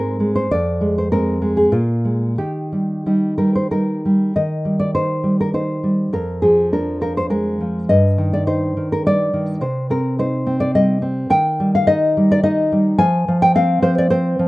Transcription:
Already playing: G#2 G#3 C4 A#4
0.20 G#3
0.36 C5
0.51 F2 D5
0.81 G#3
0.98 C5
1.12 G#3 C4 A#4
1.42 G#3
1.57 G#4
1.72 A#2 F4
2.05 G#3
2.38 D#3 G4
2.72 G3
3.06 G3 D#4
3.38 G3 A#4
3.55 C5
3.71 G3 D#4 A#4
4.05 G3
4.36 D#3 D#5
4.65 G3
4.79 D5
4.95 D#4 C5
5.24 G3
5.41 A#4
5.54 D#4 C5
5.84 G3
6.13 F2 A#4
6.42 F3 G#4
6.72 D4 A#4
7.01 F3 A#4
7.17 C5
7.30 G#3 A#4
7.61 F3
7.89 G2 D#5
8.18 D#3
8.33 D5
8.47 D#4 C5
8.77 D#3
8.92 A#4
9.06 G3 D5
9.34 D#3
9.61 C3 C5
9.90 C4 A#4
10.19 D#4 C5
10.46 C4
10.60 D5
10.75 G3 D#5
11.02 C4
11.30 D#3 G5
11.60 G3
11.75 F5
11.87 D#4 D#5
12.17 G3
12.32 D5
12.43 D#4 D#5
12.72 G3
12.98 F3 G#5
13.28 F3
13.42 G5
13.55 C4 F5
13.82 F3 C5
13.98 D5
14.10 C4 C5
14.39 F3

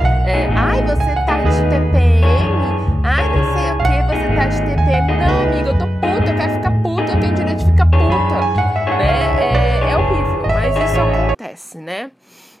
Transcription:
0.00 B1 F5
0.05 F#5
0.33 B2 A3 D#4 G#4
0.49 A1 B2 A3 D#4 G#4
0.96 C#2 G#5
1.16 F#5
1.28 B2 A3 D#4 G#4 D#5
1.44 D#2 B2 A3 D#4 G#4 B4
1.91 E2
2.23 E3 D4 G#4 C#5
2.39 F#2 E3 D4 G#4 C#5
2.87 D2
3.18 E3 D4 G#4 C#5
3.34 C#2 E3 D4 G#4 C#5
3.80 B1 F5
3.85 F#5
4.12 B2 A3 D#4 G#4
4.29 G#1 B2 A3 D#4 G#4
4.76 D#2 G#5
4.94 F#5
5.08 B2 A3 D#4 G#4 D#5
5.24 C#2 B2 A3 D#4 G#4
5.28 B4
5.72 F#2
6.03 B2 A3 D#4 G#4
6.19 G#2 B2 A3 D#4 G#4
6.66 A2
6.98 B2 A3 D#4 G#4
7.13 F#2 B2 A3 D#4 G#4
7.61 E2
7.93 E3 D4 G#4 C#5
8.09 F#2 E3 D4 G#4 C#5 B5
8.42 G#5
8.56 G#2 F#5
8.76 E5
8.87 E3 D4 G#4 C#5
8.92 F#5
9.03 C#2 E3 D4 G#4 C#5
9.08 F5
9.21 E5
9.34 muted fingered electric bass stroke
9.38 C#5
9.51 B1 B4
9.55 D5
9.81 E3 D4 G#4 C#5
9.97 F#1 E3 D4 G#4 C#5
10.28 muted fingered electric bass stroke
10.44 G#1 D#5
10.49 E5
10.64 C#5
10.76 E3 D4 G#4 C#5 D#5
10.81 E5
10.92 A1 E3 D4 G#4 C#5
11.09 D#5
11.13 E5
11.29 C#5

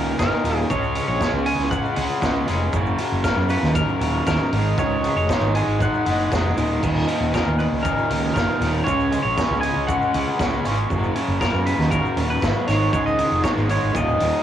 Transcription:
Already playing: C#2 D#2 A#2 D#3 A#4
0.19 F#1 D#2 A#2 D#3 A#4, kick, snare, shaker
0.44 D#1 D#2 A#2 D#3, snare, open hi-hat, shaker
0.70 C#2 C#3 G#3 C#4 C#5, kick, shaker
0.83 shaker
0.95 C#3 G#3 C#4, open hi-hat, shaker
1.08 A#1 C#5
1.21 C#3 G#3 C#4, kick, snare, shaker
1.33 C#2
1.46 C#3 G#3 C#4 G#5, open hi-hat, shaker
1.59 C#2, snare
1.71 C#3 G#3 C#4 F#5, kick, shaker
1.85 shaker
1.96 C#2 C#3 G#3 C#4, open hi-hat, shaker
2.21 C#2 C#3 G#3 C#4, kick, snare, shaker
2.47 F1 C#3 G#3 C#4, snare, open hi-hat, shaker
2.73 F#1 F#2 C#3 F#3, kick, shaker
2.86 shaker
2.99 F#2 C#3 F#3, open hi-hat, shaker
3.12 F#1
3.24 F#2 C#3 F#3 A#4, kick, snare, shaker
3.37 F#2
3.49 F#2 C#3 F#3 B4, open hi-hat, shaker
3.63 D#2, snare
3.74 F#2 C#3 F#3 A#4, kick, shaker
3.88 shaker
4.00 D#1 F#2 C#3 F#3, open hi-hat, shaker
4.27 D#2 F#2 C#3 F#3 A#4, kick, snare, shaker
4.52 G#1 G#2 D#3 G#3, open hi-hat
4.78 C#2 G#2 D#3 G#3 C#5, kick, shaker
5.03 G#2 D#3 G#3, open hi-hat, shaker
5.16 F1 C#5, shaker
5.29 G#2 D#3 G#3, kick, snare, shaker
5.41 G#1
5.54 G#2 D#3 G#3 G#5, open hi-hat, shaker
5.67 G#1, shaker
5.80 G#2 D#3 G#3 F#5, kick, shaker
5.94 shaker
6.06 F#1 G#2 D#3 G#3, open hi-hat, shaker
6.20 shaker
6.31 F1 G#2 D#3 G#3, kick, snare, shaker
6.45 shaker
6.56 D#1 G#2 D#3 G#3, open hi-hat, shaker
6.81 D#1 D#2 A#2 D#3, kick, crash, shaker
6.96 shaker
7.07 D#2 A#2 D#3, open hi-hat, shaker
7.20 D#1
7.32 D#2 A#2 D#3 A#4, kick, snare, shaker
7.46 D#2
7.58 D#2 A#2 D#3 B4, open hi-hat, shaker
7.72 C#2
7.83 D#2 A#2 D#3 A#4, kick, shaker
7.98 shaker
8.09 C#2 D#2 A#2 D#3, open hi-hat, shaker
8.34 F#1 D#2 A#2 D#3 A#4, kick, snare, shaker
8.60 D#1 D#2 A#2 D#3, snare, open hi-hat, shaker
8.84 C#2 C#3 G#3 C#4 C#5, kick, shaker
9.00 shaker
9.11 C#3 G#3 C#4, open hi-hat, shaker
9.23 A#1 C#5
9.37 C#3 G#3 C#4, kick, snare, shaker
9.50 C#2
9.61 C#3 G#3 C#4 G#5, open hi-hat, shaker
9.76 C#2
9.87 C#3 G#3 C#4 F#5, kick, shaker
10.02 shaker
10.14 C#2 C#3 G#3 C#4, open hi-hat, shaker
10.39 C#2 C#3 G#3 C#4, kick, snare, shaker
10.65 G#1 C#3 G#3 C#4, snare, open hi-hat, shaker
10.89 F#1 F#2 C#3 F#3, kick, shaker
11.03 shaker
11.15 F#2 C#3 F#3, open hi-hat, shaker
11.28 F#1
11.41 F#2 C#3 F#3 A#4, kick, snare, shaker
11.53 F#2
11.66 F#2 C#3 F#3 B4, open hi-hat, shaker
11.79 D#2, snare
11.91 F#2 C#3 F#3 A#4, kick, shaker
12.05 shaker
12.17 D#1 F#2 C#3 F#3, open hi-hat, shaker
12.30 B4
12.42 G#1 F#2 C#3 F#3, kick, snare, shaker
12.67 G#1 G#2 D#3 G#3 C#5, snare, open hi-hat, shaker
12.92 C#2 G#2 D#3 G#3 C#5, kick, shaker
13.06 D#5, shaker
13.18 G#2 D#3 G#3, open hi-hat, shaker
13.32 F1, shaker
13.43 G#2 D#3 G#3 C#5, kick, snare, shaker
13.57 G#1, shaker
13.69 G#2 D#3 G#3 C#5, open hi-hat, shaker
13.83 G#1, shaker
13.93 D#1 D#2 A#2 D#3 D#5, kick, shaker
14.08 shaker
14.18 D#1 D#2 A#2 D#3, open hi-hat, shaker
14.34 shaker

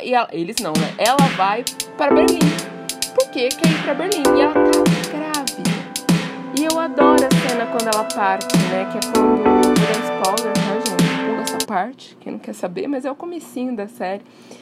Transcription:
0.57 C4, closed hi-hat
0.75 snare, closed hi-hat
0.91 A4
1.06 closed hi-hat
1.19 snare, closed hi-hat
1.67 E5 G5, closed hi-hat
1.80 closed hi-hat
2.11 C4 E4 G4 A4
2.28 closed hi-hat
2.41 snare, closed hi-hat
2.59 closed hi-hat
2.89 closed hi-hat
3.02 D4, closed hi-hat
3.20 closed hi-hat
3.39 F5
3.51 closed hi-hat
3.64 snare, closed hi-hat
3.80 B4
4.12 closed hi-hat
4.25 D4 F4 G4 B4, closed hi-hat
4.56 D4 F4 G4 B4
4.73 closed hi-hat
4.86 snare, closed hi-hat
5.04 closed hi-hat
5.34 closed hi-hat
5.47 C4, closed hi-hat
5.65 snare, closed hi-hat
5.96 closed hi-hat
6.09 snare, closed hi-hat
6.57 E5, closed hi-hat
6.70 closed hi-hat
7.00 C4 E4 G4 B4
7.18 closed hi-hat
7.31 snare, closed hi-hat
7.49 closed hi-hat
7.80 closed hi-hat
7.93 B3, closed hi-hat
8.10 closed hi-hat
8.41 closed hi-hat
8.50 closed hi-hat
8.54 snare, closed hi-hat
8.60 A4, closed hi-hat
9.00 D5, closed hi-hat
9.05 F#5
9.15 B3 D4 F#4 A4, closed hi-hat
9.46 B3 D4 F#4 A4
9.63 closed hi-hat
9.76 snare, closed hi-hat
9.94 closed hi-hat
10.25 closed hi-hat
10.38 C4, closed hi-hat
10.55 snare, closed hi-hat
10.86 closed hi-hat
10.99 snare, closed hi-hat
11.47 E5 G5, closed hi-hat
11.60 closed hi-hat

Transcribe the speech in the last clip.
Ela, eles não, né? Ela vai para Berlim. Porque quer ir para Berlim. E ela tá grávida. E eu adoro a cena quando ela parte, né? Que é quando. Vou dar spoiler, tá, gente? Pula essa parte, quem não quer saber, mas é o comecinho da série.